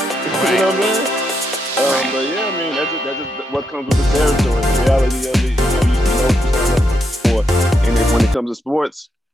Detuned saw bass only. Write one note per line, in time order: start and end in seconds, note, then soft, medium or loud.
3.91 4.37 F1 loud
4.39 4.60 F1 loud
4.63 4.84 F1 loud
4.87 5.03 F1 loud
5.58 5.79 F1 loud
5.82 6.27 F1 loud
6.30 6.51 F1 loud
6.53 6.75 F1 loud
6.77 6.93 F1 loud
7.49 7.70 F2 loud
7.72 8.18 A#1 loud
8.20 8.34 A#1 loud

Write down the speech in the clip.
Right. you know what I'm saying? Um, right. But yeah, I mean that's just that's just what comes with the territory. The reality of it, you know, you you know what you sign up for. for. And it, when it comes to sports,